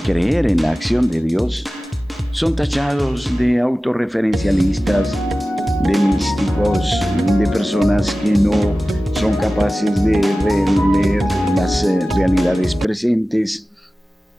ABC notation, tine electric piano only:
X:1
M:4/4
L:1/16
Q:"Swing 16ths" 1/4=112
K:Ebm
V:1 name="Tine electric piano"
z16 | z16 | [B,EFGd]3 z [B,EFGd] z [B,DEGd]3 z2 [B,EFGd]3 z2 | [B,DEGd]3 z [B,EFGd] z [B,EFGd]3 z2 [B,EFGd]3 z2 |
[CEGAe]3 z [CEGAe] z [CEGA=de]3 z2 [CEGAe]3 z2 | [CEGAe]3 z [CEGAe] z [CEGA=de]3 z2 [CEGAde]3 z2 |]